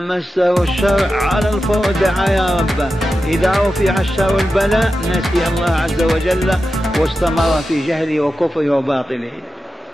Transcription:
0.56 synth drone A2, synth arpeggio sound A3, kick, closed hi-hat, ride
0.67 synth arpeggio sound C4, closed hi-hat, mid tom
0.78 analog synth bass A1, synth arpeggio sound A3, open hi-hat
0.88 analog synth bass A1, synth arpeggio sound A3, closed hi-hat
0.99 synth arpeggio sound G3, kick, clap, closed hi-hat, mid tom, ride
1.10 synth arpeggio sound A4, closed hi-hat
1.20 analog synth bass G1, synth arpeggio sound A4, open hi-hat
1.31 analog synth bass G1, synth arpeggio sound A#3, closed hi-hat, mid tom
1.42 synth arpeggio sound A3, kick, closed hi-hat, ride
1.52 synth arpeggio sound C4, closed hi-hat
1.63 analog synth bass A1, synth arpeggio sound A3, mid tom, open hi-hat
1.74 synth arpeggio sound A3, closed hi-hat
1.84 synth arpeggio sound G3, kick, clap, closed hi-hat, ride
1.95 analog polysynth E3 A3 C4, synth arpeggio sound A4, closed hi-hat, mid tom
2.05 analog synth bass A1, synth arpeggio sound A4, open hi-hat
2.16 synth arpeggio sound A#3, closed hi-hat
2.27 synth arpeggio sound A3, kick, closed hi-hat, mid tom, ride
2.37 synth arpeggio sound C4, closed hi-hat
2.48 analog synth bass A1, synth arpeggio sound A3, open hi-hat
2.59 analog synth bass A1, synth arpeggio sound A3, closed hi-hat, mid tom
2.69 synth arpeggio sound G3, kick, clap, closed hi-hat, ride
2.80 synth arpeggio sound A4, closed hi-hat
2.90 analog synth bass A#1, synth arpeggio sound A4, mid tom, open hi-hat
3.01 analog synth bass A#1, analog polysynth E3 A3 C4, synth arpeggio sound A#3, closed hi-hat
3.11 synth arpeggio sound A3, kick, closed hi-hat, ride
3.22 synth arpeggio sound C4, mid tom, open hi-hat
3.33 analog synth bass A1, synth arpeggio sound A3, open hi-hat
3.44 synth arpeggio sound A3, clap, closed hi-hat
3.54 synth arpeggio sound G3, kick, clap, closed hi-hat, mid tom, ride
3.65 synth arpeggio sound A4, closed hi-hat
3.75 analog synth bass A1, synth arpeggio sound A4, open hi-hat
3.86 synth arpeggio sound A#3, closed hi-hat, mid tom
3.97 synth arpeggio sound A3, kick, closed hi-hat, ride
4.08 synth arpeggio sound C4, closed hi-hat
4.18 analog synth bass A1, synth arpeggio sound A3, mid tom, open hi-hat
4.29 analog synth bass A1, synth arpeggio sound A3, closed hi-hat
4.39 synth arpeggio sound G3, kick, clap, closed hi-hat, ride
4.50 synth arpeggio sound A4, closed hi-hat, mid tom
4.61 analog synth bass G1, synth arpeggio sound A4, open hi-hat
4.71 analog synth bass G1, synth arpeggio sound A#3, closed hi-hat
4.82 synth arpeggio sound A3, kick, closed hi-hat, mid tom, ride
4.93 synth arpeggio sound C4, closed hi-hat
5.03 analog synth bass A1, synth arpeggio sound A3, open hi-hat
5.14 synth arpeggio sound A3, closed hi-hat, mid tom
5.24 synth arpeggio sound G3, kick, clap, closed hi-hat, ride
5.35 analog polysynth E3 A3 C4, synth arpeggio sound A4, closed hi-hat
5.46 analog synth bass A1, synth arpeggio sound A4, mid tom, open hi-hat
5.57 synth arpeggio sound A#3, closed hi-hat
5.67 synth arpeggio sound A3, kick, closed hi-hat, ride
5.78 synth arpeggio sound C4, closed hi-hat, mid tom
5.88 analog synth bass A1, synth arpeggio sound A3, open hi-hat
5.99 analog synth bass A1, synth arpeggio sound A3, closed hi-hat
6.10 synth arpeggio sound G3, kick, clap, closed hi-hat, mid tom, ride
6.20 synth arpeggio sound A4, closed hi-hat
6.31 analog synth bass A#1, synth arpeggio sound A4, open hi-hat
6.42 analog synth bass A#1, synth arpeggio sound A#3, closed hi-hat, mid tom
6.52 synth arpeggio sound A3, kick, closed hi-hat, ride
6.63 synth arpeggio sound C4, open hi-hat
6.73 analog synth bass A1, synth arpeggio sound A3, mid tom, open hi-hat
6.84 synth arpeggio sound A3, clap, closed hi-hat
6.95 synth arpeggio sound G3, kick, clap, closed hi-hat, ride
7.05 synth arpeggio sound A4, closed hi-hat, mid tom
7.16 analog synth bass G1, synth arpeggio sound A4, open hi-hat
7.27 synth arpeggio sound A#3, closed hi-hat
7.37 analog synth bass A1, analog polysynth E3 A3 C4, synth arpeggio sound A3, kick, crash

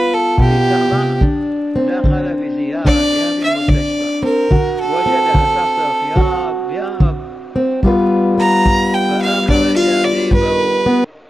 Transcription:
Already playing: steel-string acoustic guitar G2 B3 F4, fiddle B4
0.14 fiddle A4
0.37 steel-string acoustic guitar B2, fiddle G4, kick
0.92 steel-string acoustic guitar C3
1.21 steel-string acoustic guitar D3 D4, kick
1.76 steel-string acoustic guitar C4
2.04 steel-string acoustic guitar D3, kick
2.85 steel-string acoustic guitar D3 D4, fiddle D5, kick
3.44 fiddle F5
3.68 steel-string acoustic guitar D3, fiddle D5, kick
4.23 steel-string acoustic guitar C4, fiddle A#4
4.51 steel-string acoustic guitar D3 F#4, kick
4.80 fiddle A4
5.06 steel-string acoustic guitar C4
5.34 steel-string acoustic guitar D3, kick
6.16 steel-string acoustic guitar D3 F#4, kick
7.00 steel-string acoustic guitar D3, kick
7.56 steel-string acoustic guitar C4
7.83 steel-string acoustic guitar G2 G3 B3 F4, kick
7.87 steel-string acoustic guitar B4
8.38 steel-string acoustic guitar B3, fiddle A#5
8.65 steel-string acoustic guitar G2, kick
8.94 fiddle G5
9.22 fiddle F5
9.48 steel-string acoustic guitar G2 D4, fiddle D5, kick
9.76 steel-string acoustic guitar F4, fiddle F5
10.05 fiddle D5
10.31 steel-string acoustic guitar G2, fiddle B4, kick
10.86 steel-string acoustic guitar B3

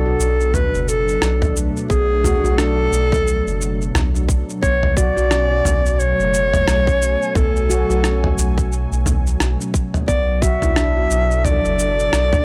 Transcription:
Already playing: analog synth bass B1, analog synth pad B2 F#3, clarinet A4
0.06 handpan F#4
0.20 analog synth bass B1, cabasa
0.40 cabasa
0.49 analog synth pad D4
0.54 clarinet B4, mid tom, cabasa
0.74 analog synth bass F#1, cabasa
0.82 clarinet B4
0.88 clarinet A4, cabasa
1.08 cabasa
1.22 analog synth bass B1, cross-stick, cabasa
1.27 analog synth pad A3
1.42 handpan D4, kick, mid tom, cabasa
1.56 cabasa
1.77 cabasa
1.90 analog synth bass B1, handpan B3, clarinet G#4, kick, cabasa
2.24 handpan F#4, mid tom, cabasa
2.44 analog synth bass B1, handpan F#4, cabasa
2.58 handpan D4, clarinet A4, cross-stick, cabasa
2.78 handpan F#4
2.92 analog synth bass B1, cabasa
3.12 kick, mid tom, cabasa
3.27 cabasa
3.46 analog synth bass F#1, cabasa
3.61 cabasa
3.82 cabasa
3.95 analog synth bass B1, cross-stick, mid tom, cabasa
4.14 handpan D4, cabasa
4.29 kick, cabasa
4.50 cabasa
4.62 analog synth bass B1, handpan B3, clarinet C#5, kick, cabasa
4.83 mid tom
4.97 handpan F#4, clarinet D5, kick, cabasa
5.17 analog synth bass B1, handpan F#4, cabasa
5.31 handpan C#4, cross-stick, cabasa
5.51 handpan F#4
5.65 analog synth bass B1, mid tom, cabasa
5.86 cabasa
5.92 analog synth pad A3
5.99 clarinet C#5, cabasa
6.19 analog synth bass F#1, cabasa
6.34 cabasa
6.54 mid tom, cabasa
6.67 analog synth bass B1, analog synth pad G#5, cross-stick, cabasa
6.87 handpan C#4, kick, cabasa
7.02 cabasa
7.22 cabasa
7.35 analog synth bass B1, handpan B3, clarinet A4, kick, mid tom, cabasa
7.56 cabasa
7.70 handpan F#4, cabasa
7.90 analog synth bass B1, handpan F#4, cabasa
8.04 handpan C#4, cross-stick, cabasa
8.24 handpan F#4, mid tom
8.38 analog synth bass B1, cabasa
8.58 kick, cabasa
8.72 cabasa
8.92 analog synth bass B1, cabasa
9.06 mid tom, cabasa
9.27 cabasa
9.40 analog synth bass B1, cross-stick, cabasa
9.60 handpan C#4, cabasa
9.74 kick, cabasa
9.94 mid tom, cabasa
10.08 analog synth bass B1, handpan B3, clarinet D5, kick, cabasa
10.42 handpan F#4, clarinet E5, kick, cabasa
10.62 analog synth bass B1, handpan E4, mid tom, cabasa
10.76 analog synth pad D4, handpan D4, cross-stick, cabasa
10.97 handpan F#4
11.09 analog synth bass B1, analog synth pad A4, cabasa
11.31 cabasa
11.45 clarinet D5, mid tom, cabasa
11.65 analog synth bass F#1, cabasa
11.79 cabasa
11.99 cabasa
12.13 analog synth bass B1, cross-stick, cabasa
12.33 handpan D4, kick, mid tom, cabasa

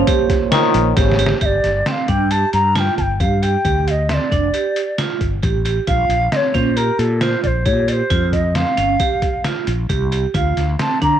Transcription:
Already playing: trombone F3, tine electric piano A#3 F4 C5 C#5
0.07 vibraphone G4, kick, closed hi-hat
0.30 kick, snare, closed hi-hat
0.52 trombone D#3, vibraphone F4, snare, closed hi-hat
0.74 fretless electric bass A#1, closed hi-hat
0.97 fretless electric bass G#1, trombone C#3, vibraphone G4, kick, snare, closed hi-hat
1.11 snare
1.19 vibraphone G4, closed hi-hat
1.26 snare
1.41 fretless electric bass G1, vibraphone G4, flute E5, kick, closed hi-hat
1.45 flute D5
1.64 fretless electric bass G1, snare, closed hi-hat
1.86 vibraphone C4, flute G5, snare, closed hi-hat
1.91 flute F5
2.08 fretless electric bass G2, vibraphone D4, flute G5, kick, closed hi-hat
2.31 vibraphone G4, flute A5, closed hi-hat
2.53 fretless electric bass G2, flute A#5, closed hi-hat
2.75 vibraphone F4, flute A5, snare, closed hi-hat
2.79 flute G5
2.97 fretless electric bass G1, flute G5 A5, kick, closed hi-hat
3.20 fretless electric bass G2, vibraphone G4, flute F5, kick, closed hi-hat
3.42 vibraphone G4, flute G5, closed hi-hat
3.65 fretless electric bass D2, vibraphone G4, kick, closed hi-hat
3.87 flute D#5 F5, closed hi-hat
4.09 vibraphone C4, flute E5, snare, closed hi-hat
4.14 flute D5
4.32 fretless electric bass F1, vibraphone D4, kick, closed hi-hat
4.54 vibraphone G4, closed hi-hat
4.76 closed hi-hat
4.98 vibraphone F4, snare, closed hi-hat
5.21 fretless electric bass G1, kick, closed hi-hat
5.43 fretless electric bass A1, vibraphone G4, kick, closed hi-hat
5.65 vibraphone G4, closed hi-hat
5.87 fretless electric bass A#1, vibraphone F4, flute F5, kick, closed hi-hat
6.09 fretless electric bass A#1, closed hi-hat
6.32 vibraphone C4, flute D#5, snare, closed hi-hat
6.36 flute C#5
6.54 fretless electric bass A#2, vibraphone C#4, flute C5, kick, snare, closed hi-hat
6.76 vibraphone G4, flute A#4, closed hi-hat
6.98 fretless electric bass A#2, flute A4, closed hi-hat
7.21 vibraphone F4, flute C5, snare, closed hi-hat
7.43 fretless electric bass A#1, flute C5 D5, kick, closed hi-hat
7.66 fretless electric bass A#2, vibraphone G4, flute C#5, kick, closed hi-hat
7.88 vibraphone G4, flute D5, closed hi-hat
7.92 flute C5
8.10 fretless electric bass F2, vibraphone F4, kick, closed hi-hat
8.33 flute D#5, kick, closed hi-hat
8.55 vibraphone C4, flute F5, snare, closed hi-hat
8.77 fretless electric bass G1, vibraphone C#4, closed hi-hat
9.00 vibraphone G4, kick, closed hi-hat
9.22 kick, closed hi-hat
9.44 vibraphone F4, snare, closed hi-hat
9.67 fretless electric bass A#1, closed hi-hat
9.89 fretless electric bass C2, vibraphone G4, kick, closed hi-hat
10.12 vibraphone G4, closed hi-hat
10.34 fretless electric bass D2, vibraphone F4, flute F5, kick, closed hi-hat
10.57 fretless electric bass D2, snare, closed hi-hat
10.79 vibraphone C4, flute A5, snare, closed hi-hat
11.02 fretless electric bass D3, vibraphone D4, flute A#5, kick, closed hi-hat

